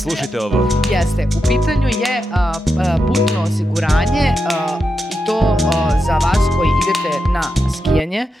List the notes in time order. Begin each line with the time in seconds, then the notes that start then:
Already playing: G#3 F#4 A#4 B4
0.10 shaker
0.23 shaker
0.40 shaker
0.51 B1 G#3 F#4 A#4 B4
0.70 F#1, shaker
0.84 finger snap, shaker
1.00 G#1, kick, shaker
1.31 shaker
1.42 G#1 G#3 F#4 A#4 B4, kick, shaker
1.62 shaker
1.76 G#1
1.92 finger snap, shaker
2.05 finger snap, shaker
2.23 shaker
2.36 kick
2.54 shaker
2.67 D#2, shaker
2.84 shaker
2.97 G#3 F#4 A#4 B4, kick
3.14 G#2 G#3 F#4 A#4 B4, finger snap, shaker
3.28 finger snap, shaker
3.45 shaker
3.76 shaker
3.87 F1 F3 D#4 F4 G#4, kick, closed hi-hat, shaker
3.92 G#5
4.06 shaker
4.20 F1
4.37 closed hi-hat, shaker
4.50 finger snap, closed hi-hat, shaker
4.68 closed hi-hat, shaker
4.81 G5, kick
4.98 closed hi-hat, shaker
5.11 G#5, closed hi-hat, shaker
5.28 closed hi-hat, shaker
5.40 G#1 F3 D#4 F4 G#4
5.59 D#2 G#5, closed hi-hat, shaker
5.72 finger snap, closed hi-hat, shaker
5.89 F1, kick, shaker
6.04 A#5
6.21 closed hi-hat, shaker
6.32 F1 F3 D#4 G4 G#4 C6, kick, closed hi-hat, shaker
6.51 shaker
6.65 F1
6.81 finger snap, closed hi-hat, shaker
6.95 finger snap, closed hi-hat, shaker
7.12 closed hi-hat, shaker
7.25 kick
7.42 closed hi-hat, shaker
7.56 C2, closed hi-hat, shaker
7.73 closed hi-hat, shaker
7.85 F1 F3 D#4 G4 G#4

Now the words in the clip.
slušajte ovo. Jeste, u pitanju je a, a, putno osiguranje a, i to a, za vas koji idete na skijanje.